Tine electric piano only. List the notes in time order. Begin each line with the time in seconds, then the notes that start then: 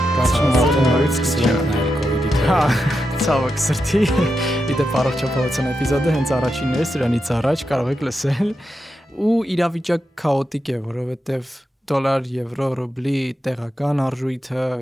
Already playing: D#4 G4 A4
0.54 D4 G#4 B4
4.08 C4 G4 B4
5.86 D4 F4 C5
7.60 D4 G#4 B4